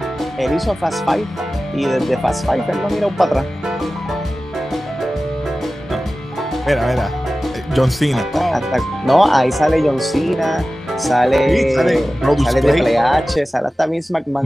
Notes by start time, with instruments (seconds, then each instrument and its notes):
Already playing: upright bass C2, upright piano D6
0.00 overdriven electric guitar D3 A3, grand piano E4 F#4 A4 A5, closed hi-hat
0.16 upright bass D2, overdriven electric guitar D3 B3, grand piano F#5, snare, closed hi-hat
0.45 overdriven electric guitar D3 B3, grand piano E4 F#4 A4 E5, kick, closed hi-hat
0.61 overdriven electric guitar G2 D3, upright bass G2, kick, snare, closed hi-hat
0.90 overdriven electric guitar G2 D3, grand piano F4 A4 B4, snare, closed hi-hat
1.06 upright bass F2, overdriven electric guitar G2 E3, snare, closed hi-hat
1.36 overdriven electric guitar G2 E3, grand piano F4 A4 B4, upright piano F5, closed hi-hat
1.51 overdriven electric guitar G2 D3, upright bass A2, upright piano D5, kick, snare, closed hi-hat
1.81 overdriven electric guitar G2 D3, grand piano F4 A4 B4, closed hi-hat
1.97 overdriven electric guitar G2 E3, upright bass G2, snare, closed hi-hat
2.15 upright piano F5
2.26 overdriven electric guitar G2 E3, grand piano F4 A4 D5, kick, closed hi-hat
2.43 overdriven electric guitar G2 D3, upright bass B2, upright piano D5, kick, snare, closed hi-hat
2.59 upright piano F5
2.71 overdriven electric guitar G2 D3, grand piano F4 A4 B4, closed hi-hat
2.89 overdriven electric guitar G2 E3, upright bass A2, snare, closed hi-hat
3.17 overdriven electric guitar G2 E3, grand piano F4 A4 B4, upright piano A4 D5, closed hi-hat
3.34 upright bass F2, overdriven electric guitar G2 D3, kick, snare, closed hi-hat
3.63 overdriven electric guitar G2 D3, grand piano F4 A4 B4, closed hi-hat
3.79 upright bass E2, overdriven electric guitar G2 E3, upright piano D6, snare, closed hi-hat
3.96 upright piano B5
4.05 overdriven electric guitar G2 E3, grand piano F4 A4 D5, upright piano G#5, kick, closed hi-hat
4.10 upright piano A5
4.24 upright bass D2, overdriven electric guitar D3 A3, kick, snare, closed hi-hat
4.53 overdriven electric guitar D3 A3, grand piano E4 F#4 C5, snare, closed hi-hat
4.69 upright bass A1, overdriven electric guitar D3 B3, upright piano F#5, snare, closed hi-hat
4.86 upright piano E5
4.98 overdriven electric guitar D3 B3, grand piano E4 F#4 C5, upright piano A4, closed hi-hat
5.02 upright piano D5
5.13 upright bass C2, overdriven electric guitar D3 A3, kick, closed hi-hat
5.18 snare
5.43 overdriven electric guitar D3 A3, grand piano E4 F#4 C5, closed hi-hat
5.60 upright bass B1, overdriven electric guitar D3 B3, snare, closed hi-hat
5.89 overdriven electric guitar D3 B3, grand piano E4 F#4 C5, kick, closed hi-hat
6.06 upright bass A1, overdriven electric guitar D3 A3, kick, snare, closed hi-hat
6.32 overdriven electric guitar D3 A3, upright piano G#5, closed hi-hat
6.37 grand piano E4 F#4 A4, upright piano A5, snare
6.51 upright bass B1, overdriven electric guitar D3 B3, upright piano F#5, snare, closed hi-hat
6.62 upright piano G#5
6.66 upright piano A5
6.80 overdriven electric guitar D3 B3, grand piano E4 F#4 C5, upright piano F#5, closed hi-hat
6.92 overdriven electric guitar D3, upright piano G#5
6.97 upright bass C2, overdriven electric guitar A3, upright piano A5, kick, closed hi-hat
7.12 upright piano F#5
7.24 overdriven electric guitar D3 A3, grand piano E4 F#4 C5, upright piano F5, snare, closed hi-hat
7.29 upright piano F#5
7.42 upright bass D2, overdriven electric guitar D3 B3, snare, closed hi-hat
7.70 overdriven electric guitar D3 B3, grand piano E4 F#4 B4, kick, closed hi-hat
7.87 upright bass E2, overdriven electric guitar A2 E3, kick, snare, closed hi-hat
8.16 overdriven electric guitar A2 E3, grand piano C#4 G4 B4, closed hi-hat
8.32 upright bass F#2, overdriven electric guitar A2 F#3, snare, closed hi-hat
8.61 overdriven electric guitar A2 F#3, grand piano C#4 G4 B4, closed hi-hat
8.78 upright bass G2, overdriven electric guitar A2 E3, upright piano C6, kick, snare, closed hi-hat
8.92 upright piano G5
9.05 overdriven electric guitar A2 E3, grand piano C#4 G4 B4, upright piano A5, closed hi-hat
9.09 snare
9.22 upright bass G#2, overdriven electric guitar A2 F#3, upright piano G5, snare, closed hi-hat
9.37 upright piano C5
9.52 overdriven electric guitar A2 F#3, grand piano C#4 G4 B4, upright piano F5, kick, closed hi-hat
9.66 overdriven electric guitar A2 E3, upright bass A2, upright piano C5, kick, snare, closed hi-hat
9.81 upright piano G4
9.97 overdriven electric guitar A2 E3, grand piano C#4 G4 C#5, upright piano A4, closed hi-hat
10.13 upright bass G2, overdriven electric guitar A2 F#3, upright piano G4, snare, closed hi-hat
10.27 upright piano E4 A4
10.42 overdriven electric guitar A2 F#3, grand piano C#4 G4 B4, closed hi-hat
10.58 upright bass F#2, overdriven electric guitar A2 E3, kick, snare, closed hi-hat
10.87 overdriven electric guitar A2 E3, grand piano C#4 G4 A4 E5, closed hi-hat
11.03 upright bass E2, overdriven electric guitar A2 F#3, grand piano G5, snare, closed hi-hat
11.31 overdriven electric guitar A2 F#3, grand piano C#4 G4 B4 A5, kick, closed hi-hat
11.48 upright bass D2, overdriven electric guitar D3 A3, kick, closed hi-hat
11.77 overdriven electric guitar D3 A3, grand piano E4 F#4 C5, snare, closed hi-hat
11.93 upright bass B1, overdriven electric guitar D3 B3, snare, closed hi-hat
12.21 overdriven electric guitar D3 B3, grand piano E4 F#4 C5, closed hi-hat
12.38 upright bass C2, overdriven electric guitar D3 A3, upright piano C6, kick, snare, closed hi-hat
12.53 upright piano F5
12.67 overdriven electric guitar D3 A3, grand piano E4 F#4 C5, upright piano A5, snare, closed hi-hat
12.82 upright bass B1, overdriven electric guitar D3 B3, upright piano F5, snare, closed hi-hat
12.97 upright piano C5
13.10 overdriven electric guitar D3 B3, grand piano E4 F#4 C5, upright piano F5, muted upright bass stroke, kick, closed hi-hat
13.27 upright bass A1, overdriven electric guitar D3 A3, upright piano C5, kick, snare, closed hi-hat